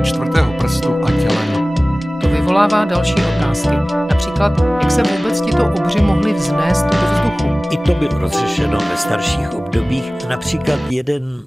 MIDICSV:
0, 0, Header, 1, 9, 480
1, 0, Start_track
1, 0, Tempo, 937500
1, 1143, Time_signature, 4, 2, 24, 8
1, 5583, End_track
2, 0, Start_track
2, 0, Title_t, "Analog synth pad"
2, 0, Program_c, 0, 89
2, 0, Note_on_c, 0, 60, 75
2, 0, Note_on_c, 0, 76, 74
2, 0, Note_on_c, 0, 83, 70
2, 0, Note_on_c, 0, 88, 89
2, 1124, Note_off_c, 0, 60, 0
2, 1124, Note_off_c, 0, 76, 0
2, 1145, Note_on_c, 0, 74, 75
2, 3042, Note_off_c, 0, 88, 0
2, 3064, Note_on_c, 0, 86, 87
2, 4962, Note_off_c, 0, 83, 0
2, 4964, Note_off_c, 0, 74, 0
2, 4964, Note_off_c, 0, 86, 0
2, 4984, Note_on_c, 0, 71, 78
2, 4984, Note_on_c, 0, 81, 74
2, 4984, Note_on_c, 0, 88, 85
2, 5583, Note_off_c, 0, 71, 0
2, 5583, Note_off_c, 0, 81, 0
2, 5583, Note_off_c, 0, 88, 0
2, 5583, End_track
3, 0, Start_track
3, 0, Title_t, "Clean electric guitar"
3, 0, Program_c, 1, 27
3, 180, Note_on_c, 1, 60, 91
3, 184, Note_on_c, 1, 62, 67
3, 185, Note_on_c, 1, 64, 80
3, 187, Note_on_c, 1, 74, 99
3, 309, Note_off_c, 1, 60, 0
3, 310, Note_off_c, 1, 62, 0
3, 311, Note_off_c, 1, 64, 0
3, 312, Note_off_c, 1, 74, 0
3, 549, Note_on_c, 1, 60, 94
3, 551, Note_on_c, 1, 62, 84
3, 555, Note_on_c, 1, 64, 77
3, 555, Note_on_c, 1, 71, 97
3, 846, Note_off_c, 1, 60, 0
3, 847, Note_off_c, 1, 62, 0
3, 848, Note_off_c, 1, 64, 0
3, 849, Note_off_c, 1, 71, 0
3, 1140, Note_on_c, 1, 62, 111
3, 1143, Note_on_c, 1, 64, 104
3, 1144, Note_on_c, 1, 65, 98
3, 1148, Note_on_c, 1, 71, 101
3, 1445, Note_off_c, 1, 62, 0
3, 1447, Note_off_c, 1, 64, 0
3, 1448, Note_off_c, 1, 65, 0
3, 1449, Note_off_c, 1, 71, 0
3, 1747, Note_on_c, 1, 62, 90
3, 1749, Note_on_c, 1, 64, 84
3, 1752, Note_on_c, 1, 65, 81
3, 1754, Note_on_c, 1, 71, 100
3, 1925, Note_off_c, 1, 62, 0
3, 1926, Note_off_c, 1, 64, 0
3, 1927, Note_off_c, 1, 65, 0
3, 1928, Note_off_c, 1, 71, 0
3, 2100, Note_on_c, 1, 62, 89
3, 2103, Note_on_c, 1, 64, 80
3, 2104, Note_on_c, 1, 65, 76
3, 2108, Note_on_c, 1, 71, 85
3, 2229, Note_off_c, 1, 62, 0
3, 2230, Note_off_c, 1, 64, 0
3, 2231, Note_off_c, 1, 65, 0
3, 2232, Note_off_c, 1, 71, 0
3, 2466, Note_on_c, 1, 62, 94
3, 2471, Note_on_c, 1, 64, 79
3, 2471, Note_on_c, 1, 65, 84
3, 2475, Note_on_c, 1, 74, 91
3, 2765, Note_off_c, 1, 62, 0
3, 2766, Note_off_c, 1, 64, 0
3, 2767, Note_off_c, 1, 65, 0
3, 2768, Note_off_c, 1, 74, 0
3, 3060, Note_on_c, 1, 62, 109
3, 3064, Note_on_c, 1, 64, 92
3, 3064, Note_on_c, 1, 65, 105
3, 3067, Note_on_c, 1, 71, 107
3, 3366, Note_off_c, 1, 62, 0
3, 3367, Note_off_c, 1, 64, 0
3, 3368, Note_off_c, 1, 65, 0
3, 3368, Note_off_c, 1, 71, 0
3, 3667, Note_on_c, 1, 62, 89
3, 3669, Note_on_c, 1, 64, 82
3, 3672, Note_on_c, 1, 65, 88
3, 3674, Note_on_c, 1, 71, 99
3, 3845, Note_off_c, 1, 62, 0
3, 3846, Note_off_c, 1, 64, 0
3, 3847, Note_off_c, 1, 65, 0
3, 3849, Note_off_c, 1, 71, 0
3, 4020, Note_on_c, 1, 62, 86
3, 4025, Note_on_c, 1, 64, 73
3, 4025, Note_on_c, 1, 65, 82
3, 4028, Note_on_c, 1, 71, 99
3, 4150, Note_off_c, 1, 62, 0
3, 4151, Note_off_c, 1, 64, 0
3, 4151, Note_off_c, 1, 65, 0
3, 4153, Note_off_c, 1, 71, 0
3, 4387, Note_on_c, 1, 62, 102
3, 4391, Note_on_c, 1, 64, 75
3, 4391, Note_on_c, 1, 65, 87
3, 4394, Note_on_c, 1, 74, 93
3, 4685, Note_off_c, 1, 62, 0
3, 4686, Note_off_c, 1, 64, 0
3, 4687, Note_off_c, 1, 65, 0
3, 4688, Note_off_c, 1, 74, 0
3, 4981, Note_on_c, 1, 59, 111
3, 4983, Note_on_c, 1, 64, 105
3, 4985, Note_on_c, 1, 65, 103
3, 4988, Note_on_c, 1, 69, 127
3, 5286, Note_off_c, 1, 59, 0
3, 5287, Note_off_c, 1, 64, 0
3, 5288, Note_off_c, 1, 65, 0
3, 5289, Note_off_c, 1, 69, 0
3, 5583, End_track
4, 0, Start_track
4, 0, Title_t, "Flugelhorn"
4, 0, Program_c, 2, 56
4, 1866, Note_on_c, 2, 62, 92
4, 1946, Note_off_c, 2, 62, 0
4, 1991, Note_on_c, 2, 62, 79
4, 2063, Note_off_c, 2, 62, 0
4, 2345, Note_on_c, 2, 59, 93
4, 2635, Note_off_c, 2, 59, 0
4, 2823, Note_on_c, 2, 65, 92
4, 2905, Note_off_c, 2, 65, 0
4, 2950, Note_on_c, 2, 65, 76
4, 3022, Note_off_c, 2, 65, 0
4, 3303, Note_on_c, 2, 62, 105
4, 3978, Note_off_c, 2, 62, 0
4, 4263, Note_on_c, 2, 67, 98
4, 4365, Note_off_c, 2, 67, 0
4, 4391, Note_on_c, 2, 65, 106
4, 5034, Note_off_c, 2, 65, 0
4, 5583, End_track
5, 0, Start_track
5, 0, Title_t, "Tine electric piano"
5, 0, Program_c, 3, 4
5, 0, Note_on_c, 3, 52, 81
5, 0, Note_on_c, 3, 60, 75
5, 0, Note_on_c, 3, 62, 74
5, 0, Note_on_c, 3, 71, 90
5, 394, Note_off_c, 3, 52, 0
5, 395, Note_off_c, 3, 60, 0
5, 396, Note_off_c, 3, 62, 0
5, 398, Note_off_c, 3, 71, 0
5, 419, Note_on_c, 3, 52, 100
5, 421, Note_on_c, 3, 60, 88
5, 424, Note_on_c, 3, 62, 88
5, 426, Note_on_c, 3, 71, 114
5, 518, Note_off_c, 3, 52, 0
5, 519, Note_off_c, 3, 60, 0
5, 520, Note_off_c, 3, 62, 0
5, 521, Note_off_c, 3, 71, 0
5, 546, Note_on_c, 3, 52, 87
5, 549, Note_on_c, 3, 60, 80
5, 551, Note_on_c, 3, 62, 77
5, 554, Note_on_c, 3, 71, 100
5, 665, Note_off_c, 3, 52, 0
5, 667, Note_off_c, 3, 60, 0
5, 668, Note_off_c, 3, 62, 0
5, 669, Note_off_c, 3, 71, 0
5, 786, Note_on_c, 3, 52, 85
5, 788, Note_on_c, 3, 60, 83
5, 791, Note_on_c, 3, 62, 84
5, 793, Note_on_c, 3, 83, 100
5, 1114, Note_off_c, 3, 52, 0
5, 1115, Note_off_c, 3, 60, 0
5, 1116, Note_off_c, 3, 62, 0
5, 1118, Note_off_c, 3, 83, 0
5, 1139, Note_on_c, 3, 53, 87
5, 1142, Note_on_c, 3, 62, 80
5, 1144, Note_on_c, 3, 76, 80
5, 1146, Note_on_c, 3, 71, 96
5, 1478, Note_off_c, 3, 53, 0
5, 1479, Note_off_c, 3, 62, 0
5, 1480, Note_off_c, 3, 76, 0
5, 1481, Note_off_c, 3, 71, 0
5, 1506, Note_on_c, 3, 53, 76
5, 1509, Note_on_c, 3, 62, 69
5, 1511, Note_on_c, 3, 76, 70
5, 1514, Note_on_c, 3, 71, 84
5, 1834, Note_off_c, 3, 53, 0
5, 1835, Note_off_c, 3, 62, 0
5, 1837, Note_off_c, 3, 76, 0
5, 1838, Note_off_c, 3, 71, 0
5, 1860, Note_on_c, 3, 53, 86
5, 1862, Note_on_c, 3, 62, 76
5, 1865, Note_on_c, 3, 76, 78
5, 1868, Note_on_c, 3, 71, 94
5, 2315, Note_off_c, 3, 53, 0
5, 2316, Note_off_c, 3, 62, 0
5, 2317, Note_off_c, 3, 76, 0
5, 2319, Note_off_c, 3, 71, 0
5, 2340, Note_on_c, 3, 53, 98
5, 2342, Note_on_c, 3, 62, 91
5, 2344, Note_on_c, 3, 64, 90
5, 2346, Note_on_c, 3, 71, 105
5, 2438, Note_off_c, 3, 53, 0
5, 2439, Note_off_c, 3, 62, 0
5, 2440, Note_off_c, 3, 64, 0
5, 2442, Note_off_c, 3, 71, 0
5, 2466, Note_on_c, 3, 53, 86
5, 2470, Note_on_c, 3, 62, 78
5, 2472, Note_on_c, 3, 64, 77
5, 2474, Note_on_c, 3, 71, 100
5, 2585, Note_off_c, 3, 53, 0
5, 2587, Note_off_c, 3, 62, 0
5, 2588, Note_off_c, 3, 64, 0
5, 2590, Note_off_c, 3, 71, 0
5, 2706, Note_on_c, 3, 53, 90
5, 2708, Note_on_c, 3, 62, 81
5, 2711, Note_on_c, 3, 76, 81
5, 2713, Note_on_c, 3, 71, 95
5, 3034, Note_off_c, 3, 53, 0
5, 3035, Note_off_c, 3, 62, 0
5, 3036, Note_off_c, 3, 76, 0
5, 3037, Note_off_c, 3, 71, 0
5, 3060, Note_on_c, 3, 53, 86
5, 3062, Note_on_c, 3, 62, 81
5, 3065, Note_on_c, 3, 76, 76
5, 3067, Note_on_c, 3, 71, 99
5, 3398, Note_off_c, 3, 53, 0
5, 3399, Note_off_c, 3, 62, 0
5, 3401, Note_off_c, 3, 76, 0
5, 3402, Note_off_c, 3, 71, 0
5, 3426, Note_on_c, 3, 53, 78
5, 3429, Note_on_c, 3, 62, 68
5, 3432, Note_on_c, 3, 76, 73
5, 3435, Note_on_c, 3, 71, 82
5, 3754, Note_off_c, 3, 53, 0
5, 3756, Note_off_c, 3, 62, 0
5, 3757, Note_off_c, 3, 76, 0
5, 3758, Note_off_c, 3, 71, 0
5, 3781, Note_on_c, 3, 53, 86
5, 3783, Note_on_c, 3, 62, 76
5, 3785, Note_on_c, 3, 76, 74
5, 3788, Note_on_c, 3, 71, 94
5, 4235, Note_off_c, 3, 53, 0
5, 4236, Note_off_c, 3, 62, 0
5, 4237, Note_off_c, 3, 76, 0
5, 4239, Note_off_c, 3, 71, 0
5, 4260, Note_on_c, 3, 53, 98
5, 4262, Note_on_c, 3, 62, 93
5, 4265, Note_on_c, 3, 64, 89
5, 4267, Note_on_c, 3, 71, 109
5, 4358, Note_off_c, 3, 53, 0
5, 4359, Note_off_c, 3, 62, 0
5, 4361, Note_off_c, 3, 64, 0
5, 4362, Note_off_c, 3, 71, 0
5, 4386, Note_on_c, 3, 53, 90
5, 4388, Note_on_c, 3, 62, 83
5, 4392, Note_on_c, 3, 64, 83
5, 4393, Note_on_c, 3, 71, 97
5, 4505, Note_off_c, 3, 53, 0
5, 4507, Note_off_c, 3, 62, 0
5, 4508, Note_off_c, 3, 64, 0
5, 4509, Note_off_c, 3, 71, 0
5, 4627, Note_on_c, 3, 53, 90
5, 4629, Note_on_c, 3, 62, 81
5, 4632, Note_on_c, 3, 76, 80
5, 4634, Note_on_c, 3, 71, 102
5, 4954, Note_off_c, 3, 53, 0
5, 4955, Note_off_c, 3, 62, 0
5, 4957, Note_off_c, 3, 76, 0
5, 4958, Note_off_c, 3, 71, 0
5, 4979, Note_on_c, 3, 53, 89
5, 4982, Note_on_c, 3, 59, 83
5, 4984, Note_on_c, 3, 76, 81
5, 4987, Note_on_c, 3, 69, 100
5, 5318, Note_off_c, 3, 53, 0
5, 5319, Note_off_c, 3, 59, 0
5, 5320, Note_off_c, 3, 76, 0
5, 5322, Note_off_c, 3, 69, 0
5, 5347, Note_on_c, 3, 53, 77
5, 5349, Note_on_c, 3, 59, 72
5, 5352, Note_on_c, 3, 76, 71
5, 5354, Note_on_c, 3, 69, 83
5, 5583, Note_off_c, 3, 53, 0
5, 5583, Note_off_c, 3, 59, 0
5, 5583, Note_off_c, 3, 69, 0
5, 5583, Note_off_c, 3, 76, 0
5, 5583, End_track
6, 0, Start_track
6, 0, Title_t, "Fretless electric bass"
6, 0, Program_c, 4, 35
6, 310, Note_on_c, 4, 36, 84
6, 393, Note_off_c, 4, 36, 0
6, 550, Note_on_c, 4, 36, 93
6, 633, Note_off_c, 4, 36, 0
6, 903, Note_on_c, 4, 36, 97
6, 997, Note_off_c, 4, 36, 0
6, 1143, Note_on_c, 4, 38, 99
6, 1237, Note_off_c, 4, 38, 0
6, 1510, Note_on_c, 4, 35, 93
6, 1593, Note_off_c, 4, 35, 0
6, 1623, Note_on_c, 4, 33, 95
6, 1803, Note_off_c, 4, 33, 0
6, 1862, Note_on_c, 4, 38, 92
6, 1956, Note_off_c, 4, 38, 0
6, 2230, Note_on_c, 4, 38, 80
6, 2313, Note_off_c, 4, 38, 0
6, 2469, Note_on_c, 4, 38, 90
6, 2552, Note_off_c, 4, 38, 0
6, 2822, Note_on_c, 4, 38, 98
6, 2916, Note_off_c, 4, 38, 0
6, 3062, Note_on_c, 4, 38, 98
6, 3156, Note_off_c, 4, 38, 0
6, 3430, Note_on_c, 4, 35, 95
6, 3513, Note_off_c, 4, 35, 0
6, 3543, Note_on_c, 4, 33, 94
6, 3723, Note_off_c, 4, 33, 0
6, 3784, Note_on_c, 4, 38, 95
6, 3877, Note_off_c, 4, 38, 0
6, 4151, Note_on_c, 4, 38, 83
6, 4233, Note_off_c, 4, 38, 0
6, 4390, Note_on_c, 4, 38, 94
6, 4473, Note_off_c, 4, 38, 0
6, 4742, Note_on_c, 4, 38, 96
6, 4836, Note_off_c, 4, 38, 0
6, 4982, Note_on_c, 4, 31, 101
6, 5076, Note_off_c, 4, 31, 0
6, 5350, Note_on_c, 4, 29, 97
6, 5433, Note_off_c, 4, 29, 0
6, 5464, Note_on_c, 4, 38, 97
6, 5583, Note_off_c, 4, 38, 0
6, 5583, End_track
7, 0, Start_track
7, 0, Title_t, "Muted clean electric guitar strokes"
7, 421, Note_on_c, 9, 29, 31
7, 472, Note_off_c, 9, 29, 0
7, 2340, Note_on_c, 9, 29, 33
7, 2391, Note_off_c, 9, 29, 0
7, 4260, Note_on_c, 9, 29, 33
7, 4312, Note_off_c, 9, 29, 0
7, 5583, End_track
8, 0, Start_track
8, 0, Title_t, "Muted fretless electric bass strokes"
8, 2102, Note_on_c, 9, 29, 46
8, 2153, Note_off_c, 9, 29, 0
8, 5583, End_track
9, 0, Start_track
9, 0, Title_t, "Drums"
9, 70, Note_on_c, 9, 42, 42
9, 122, Note_off_c, 9, 42, 0
9, 183, Note_on_c, 9, 36, 124
9, 183, Note_on_c, 9, 42, 65
9, 234, Note_off_c, 9, 36, 0
9, 234, Note_off_c, 9, 42, 0
9, 310, Note_on_c, 9, 42, 39
9, 361, Note_off_c, 9, 42, 0
9, 423, Note_on_c, 9, 42, 89
9, 475, Note_off_c, 9, 42, 0
9, 551, Note_on_c, 9, 38, 39
9, 551, Note_on_c, 9, 42, 40
9, 602, Note_off_c, 9, 38, 0
9, 602, Note_off_c, 9, 42, 0
9, 664, Note_on_c, 9, 38, 124
9, 664, Note_on_c, 9, 42, 65
9, 715, Note_off_c, 9, 38, 0
9, 715, Note_off_c, 9, 42, 0
9, 791, Note_on_c, 9, 42, 40
9, 842, Note_off_c, 9, 42, 0
9, 903, Note_on_c, 9, 36, 64
9, 904, Note_on_c, 9, 42, 94
9, 954, Note_off_c, 9, 36, 0
9, 955, Note_off_c, 9, 42, 0
9, 1031, Note_on_c, 9, 42, 39
9, 1082, Note_off_c, 9, 42, 0
9, 1143, Note_on_c, 9, 36, 118
9, 1144, Note_on_c, 9, 42, 65
9, 1194, Note_off_c, 9, 36, 0
9, 1195, Note_off_c, 9, 42, 0
9, 1271, Note_on_c, 9, 42, 38
9, 1322, Note_off_c, 9, 42, 0
9, 1383, Note_on_c, 9, 42, 93
9, 1434, Note_off_c, 9, 42, 0
9, 1511, Note_on_c, 9, 42, 37
9, 1562, Note_off_c, 9, 42, 0
9, 1623, Note_on_c, 9, 38, 119
9, 1623, Note_on_c, 9, 42, 61
9, 1674, Note_off_c, 9, 38, 0
9, 1674, Note_off_c, 9, 42, 0
9, 1751, Note_on_c, 9, 42, 37
9, 1802, Note_off_c, 9, 42, 0
9, 1863, Note_on_c, 9, 42, 85
9, 1915, Note_off_c, 9, 42, 0
9, 1991, Note_on_c, 9, 42, 40
9, 2043, Note_off_c, 9, 42, 0
9, 2103, Note_on_c, 9, 36, 115
9, 2104, Note_on_c, 9, 42, 61
9, 2154, Note_off_c, 9, 36, 0
9, 2155, Note_off_c, 9, 42, 0
9, 2232, Note_on_c, 9, 42, 40
9, 2283, Note_off_c, 9, 42, 0
9, 2343, Note_on_c, 9, 36, 113
9, 2344, Note_on_c, 9, 42, 93
9, 2394, Note_off_c, 9, 36, 0
9, 2395, Note_off_c, 9, 42, 0
9, 2471, Note_on_c, 9, 42, 41
9, 2522, Note_off_c, 9, 42, 0
9, 2583, Note_on_c, 9, 38, 112
9, 2583, Note_on_c, 9, 42, 65
9, 2635, Note_off_c, 9, 38, 0
9, 2635, Note_off_c, 9, 42, 0
9, 2712, Note_on_c, 9, 42, 39
9, 2763, Note_off_c, 9, 42, 0
9, 2824, Note_on_c, 9, 42, 91
9, 2875, Note_off_c, 9, 42, 0
9, 2951, Note_on_c, 9, 42, 37
9, 3003, Note_off_c, 9, 42, 0
9, 3062, Note_on_c, 9, 36, 120
9, 3063, Note_on_c, 9, 42, 65
9, 3113, Note_off_c, 9, 36, 0
9, 3114, Note_off_c, 9, 42, 0
9, 3190, Note_on_c, 9, 42, 37
9, 3242, Note_off_c, 9, 42, 0
9, 3303, Note_on_c, 9, 42, 89
9, 3354, Note_off_c, 9, 42, 0
9, 3431, Note_on_c, 9, 42, 37
9, 3482, Note_off_c, 9, 42, 0
9, 3544, Note_on_c, 9, 38, 122
9, 3544, Note_on_c, 9, 42, 60
9, 3595, Note_off_c, 9, 38, 0
9, 3595, Note_off_c, 9, 42, 0
9, 3671, Note_on_c, 9, 42, 38
9, 3722, Note_off_c, 9, 42, 0
9, 3783, Note_on_c, 9, 42, 90
9, 3834, Note_off_c, 9, 42, 0
9, 3911, Note_on_c, 9, 42, 39
9, 3962, Note_off_c, 9, 42, 0
9, 4022, Note_on_c, 9, 36, 110
9, 4023, Note_on_c, 9, 42, 61
9, 4073, Note_off_c, 9, 36, 0
9, 4074, Note_off_c, 9, 42, 0
9, 4151, Note_on_c, 9, 42, 38
9, 4202, Note_off_c, 9, 42, 0
9, 4263, Note_on_c, 9, 42, 90
9, 4314, Note_off_c, 9, 42, 0
9, 4391, Note_on_c, 9, 38, 38
9, 4391, Note_on_c, 9, 42, 39
9, 4442, Note_off_c, 9, 38, 0
9, 4442, Note_off_c, 9, 42, 0
9, 4504, Note_on_c, 9, 38, 111
9, 4504, Note_on_c, 9, 42, 61
9, 4555, Note_off_c, 9, 38, 0
9, 4555, Note_off_c, 9, 42, 0
9, 4631, Note_on_c, 9, 42, 38
9, 4682, Note_off_c, 9, 42, 0
9, 4742, Note_on_c, 9, 36, 58
9, 4743, Note_on_c, 9, 42, 91
9, 4794, Note_off_c, 9, 36, 0
9, 4794, Note_off_c, 9, 42, 0
9, 4871, Note_on_c, 9, 42, 37
9, 4922, Note_off_c, 9, 42, 0
9, 4982, Note_on_c, 9, 36, 111
9, 4983, Note_on_c, 9, 42, 68
9, 5034, Note_off_c, 9, 36, 0
9, 5034, Note_off_c, 9, 42, 0
9, 5110, Note_on_c, 9, 42, 40
9, 5161, Note_off_c, 9, 42, 0
9, 5223, Note_on_c, 9, 42, 94
9, 5274, Note_off_c, 9, 42, 0
9, 5350, Note_on_c, 9, 42, 39
9, 5402, Note_off_c, 9, 42, 0
9, 5463, Note_on_c, 9, 38, 114
9, 5463, Note_on_c, 9, 42, 65
9, 5515, Note_off_c, 9, 38, 0
9, 5515, Note_off_c, 9, 42, 0
9, 5583, End_track
0, 0, End_of_file